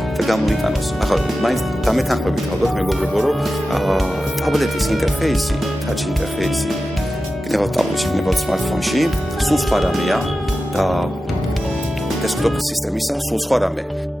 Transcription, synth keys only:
Already playing: F#3 B3 D#4 F#4 G#4
0.48 F#3 B3 D#4 F#4
0.75 F#3 B3 D#4 F#4
1.17 F#3 B3 D#4 G#4
1.56 F#3 B3 D#4 F#4
2.10 F#3 B3 D4 F#4
2.17 D#4
2.64 F#3 B3 D#4 F#4
2.91 G#3 C#4 D#4 E4
3.33 G#3 C#4 D#4 E4
3.73 G#3 C#4 D#4 E4
4.26 G#3 C#4 D#4 E4
4.80 G#3 C#4 D#4 E4
5.08 G#3 C#4 D#4 E4
5.50 G#3 C#4 D#4 E4
5.89 G#3 C#4 F4 D#5
5.96 F#4
6.43 G#3 C#4 E4 D#5
6.97 F#3 B3 D#4 F#4
7.65 F#3 B3 D#4 F#4
8.04 F#3 B3 D#4 F#4
8.59 F#3 B3 D#4 G#4
9.13 F#3 B3 D#4 G#4
9.40 G#3 A#3 C#4 F#4
9.81 G#3 A#3 C#4 E4
10.21 G#3 A#3 C#4 F#4
10.75 G#3 A#3 C#4 F#4
11.29 G#3 A#3 C#4 F#4
11.56 G#3 B3 C#4 E4
11.98 G#3 B3 C#4 E4
12.37 G#3 B3 C#4 E4

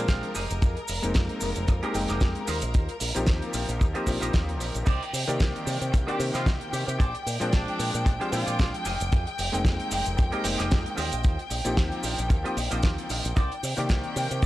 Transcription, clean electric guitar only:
Already playing: G4 G#4 C5
0.09 F5
0.35 G4 G#4 A#4 D#5 G#5
0.88 muted clean electric guitar stroke
1.41 muted clean electric guitar stroke
1.68 muted clean electric guitar stroke
1.83 G4 G#4 A#4 D#5
2.09 G4 G#4 A#4 D#5
2.47 F4 G4 C5 D#5
3.00 muted clean electric guitar stroke
3.53 muted clean electric guitar stroke
3.80 muted clean electric guitar stroke
3.94 F4 G4 C5 D#5
4.21 F4 G4 C5 D#5
4.59 muted clean electric guitar stroke
4.86 D#4 A#4 C5 D5
5.13 muted clean electric guitar stroke
5.66 muted clean electric guitar stroke
5.92 muted clean electric guitar stroke
6.07 D#4 A#4 C5 D5
6.34 D#4 A#4 C5 D#5
6.72 muted clean electric guitar stroke
6.99 G4 G#4 C5 D5
7.25 muted clean electric guitar stroke
7.79 muted clean electric guitar stroke
8.05 muted clean electric guitar stroke
8.20 G4 G#4 C5 F5
8.46 G4 G#4 C5 D5
8.85 G4 G#4 A#4 D#5
9.38 muted clean electric guitar stroke
9.91 muted clean electric guitar stroke
10.17 muted clean electric guitar stroke
10.32 G4 G#4 A#4 D#5
10.58 G4 G#4 A#4 D#5
10.96 F4 G4 C5 D#5
11.50 muted clean electric guitar stroke
12.03 muted clean electric guitar stroke
12.30 muted clean electric guitar stroke
12.44 F4 G4 C5 D#5
12.71 F4 G4 C5 D#5
13.10 muted clean electric guitar stroke
13.36 D#4 A#4 C5 D5
13.63 muted clean electric guitar stroke
14.16 muted clean electric guitar stroke

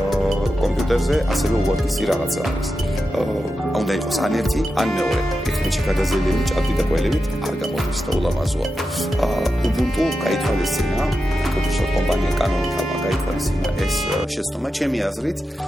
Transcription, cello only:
4.79 F4
5.46 D#4
5.80 D4
6.13 C4
6.80 G#3
9.13 A#3
9.80 C4
10.46 D4
11.13 D#4
12.13 F4
12.46 F4
13.79 G#4

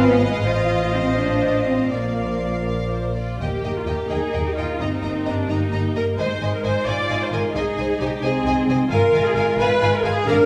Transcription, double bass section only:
Already playing: G#1
0.43 A1
1.92 A#1
3.41 D#2
3.63 D#2
3.86 D#2
4.10 D#2
4.34 D#2
4.58 D#2
4.81 G1
5.03 G1
5.27 G1
5.49 G1
5.73 G1
5.95 G1
6.18 G#1
6.41 G#1
6.64 G#1
6.87 G#1
7.09 G#1
7.32 G#1
7.54 C2
7.77 C2
8.00 C2
8.22 C2
8.45 C2
8.68 C2
8.90 G#1
9.13 G#1
9.35 G#1
9.58 G#1
9.81 G#1
10.04 G#1
10.27 G#1

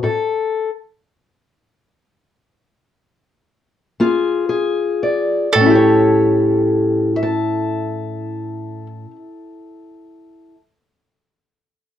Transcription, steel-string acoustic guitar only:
0.03 A2 A4
4.00 A#3 F4 G#4
4.49 G#4
5.03 D5
5.55 A2
5.60 C#4
5.66 E4
5.70 G4
5.75 C#5
7.16 E5
7.23 A5

